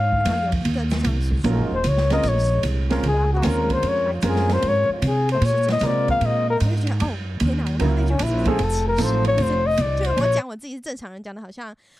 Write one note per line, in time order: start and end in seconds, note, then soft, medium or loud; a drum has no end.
0.00 0.24 G#2 medium
0.00 0.54 F5 medium
0.12 kick medium
0.25 0.64 F2 medium
0.25 snare soft
0.25 hi-hat pedal medium
0.25 ride medium
0.52 kick medium
0.52 ride medium
0.65 1.04 D#2 medium
0.65 ride medium
0.91 snare soft
0.91 ride soft
1.04 1.43 C2 medium
1.04 hi-hat pedal medium
1.04 ride medium
1.31 kick medium
1.44 1.59 A#1 medium
1.44 1.69 F#3 medium
1.44 1.69 C#4 medium
1.44 1.69 D#4 medium
1.44 1.69 F4 medium
1.44 1.69 A#4 medium
1.44 ride medium
1.57 1.71 F#1 medium
1.71 1.84 D#1 medium
1.71 1.89 C5 medium
1.84 2.23 C#2 medium
1.84 hi-hat pedal medium
1.84 ride medium
1.88 2.14 C#5 medium
1.97 snare soft
2.10 2.23 G#3 medium
2.10 2.23 C4 medium
2.10 2.23 C#4 medium
2.10 2.24 F4 medium
2.10 2.24 A#4 medium
2.10 2.30 D#5 loud
2.10 snare soft
2.10 ride medium
2.23 2.63 A#1 medium
2.23 ride medium
2.28 2.66 C#5 medium
2.63 3.02 C2 medium
2.63 hi-hat pedal medium
2.63 ride medium
2.90 3.02 G#3 medium
2.90 3.02 C4 medium
2.90 3.03 C#4 medium
2.90 3.03 F4 medium
2.90 3.03 A#4 medium
2.90 snare medium
2.90 ride soft
3.03 3.42 C#2 medium
3.03 ride medium
3.08 3.31 G#4 loud
3.33 3.48 F#4 medium
3.42 3.82 D#2 loud
3.42 4.04 G#3 medium
3.42 4.04 C4 medium
3.42 4.05 C#4 medium
3.42 4.05 F4 medium
3.42 4.05 A#4 medium
3.42 snare soft
3.42 hi-hat pedal medium
3.42 ride medium
3.47 3.75 A#4 medium
3.70 3.90 C5 loud
3.70 kick medium
3.70 ride soft
3.82 4.21 F2 medium
3.82 ride medium
3.88 4.13 C#5 medium
4.13 4.29 F4 medium
4.22 4.61 F#2 medium
4.22 4.84 G#3 medium
4.22 4.84 C4 medium
4.22 4.84 C#4 medium
4.22 4.84 F4 medium
4.22 4.84 A#4 medium
4.22 hi-hat pedal medium
4.22 ride medium
4.29 4.55 G#4 medium
4.36 snare soft
4.49 4.70 C5 loud
4.49 snare soft
4.49 ride soft
4.62 4.87 G#2 medium
4.62 ride medium
4.68 4.92 C#5 loud
4.89 5.08 F4 soft
4.89 muted upright bass stroke soft
5.02 5.40 C3 loud
5.02 hi-hat pedal medium
5.02 ride medium
5.07 5.31 G#4 medium
5.29 5.47 C5 medium
5.29 ride medium
5.41 5.80 A#2 medium
5.41 ride medium
5.45 5.70 C#5 medium
5.68 5.87 D#5 loud
5.68 snare medium
5.68 ride soft
5.81 6.20 C3 medium
5.81 6.43 G#3 medium
5.81 6.43 A#3 medium
5.81 6.43 C4 medium
5.81 6.43 F4 medium
5.81 6.43 A#4 medium
5.81 snare soft
5.81 hi-hat pedal medium
5.81 ride medium
5.86 6.10 D5 loud
6.08 6.27 F5 loud
6.08 kick medium
6.08 ride soft
6.21 6.60 A#2 medium
6.21 ride medium
6.26 6.50 D#5 loud
6.50 6.57 A#4 loud
6.60 6.99 G#2 medium
6.60 hi-hat pedal medium
6.60 ride medium
6.87 ride medium
7.00 7.39 F#2 medium
7.00 ride medium
7.40 7.79 D#2 loud
7.40 hi-hat pedal soft
7.40 ride medium
7.66 ride soft
7.79 8.19 C#2 medium
7.79 8.04 F#3 medium
7.79 8.04 A#3 medium
7.79 8.04 C#4 soft
7.79 8.04 E4 soft
7.79 8.04 A#4 medium
7.79 ride medium
8.09 8.24 C#4 medium
8.19 8.58 A#1 loud
8.19 8.49 E4 medium
8.19 hi-hat pedal medium
8.19 ride medium
8.45 8.58 F3 medium
8.45 8.58 A3 medium
8.45 8.58 C4 medium
8.45 8.58 D#4 medium
8.45 8.65 G#4 medium
8.45 8.59 A4 medium
8.45 kick medium
8.45 ride medium
8.59 8.97 F1 medium
8.59 ride medium
8.64 8.87 A4 medium
8.88 9.05 A#4 medium
8.98 9.37 A1 loud
8.98 9.59 F3 medium
8.98 9.59 A3 medium
8.98 9.60 C4 medium
8.98 9.60 D#4 medium
8.98 9.60 A4 medium
8.98 hi-hat pedal medium
8.98 ride medium
9.03 9.27 C5 medium
9.25 9.44 C#5 loud
9.25 ride soft
9.38 9.77 F1 medium
9.38 ride medium
9.43 9.68 C5 loud
9.66 9.83 D#5 loud
9.77 10.16 C2 medium
9.77 10.08 D5 medium
9.77 hi-hat pedal medium
9.77 ride medium
10.04 10.23 C5 loud
10.04 ride soft
10.17 10.43 A#1 medium
10.17 ride medium
10.21 10.43 C#5 loud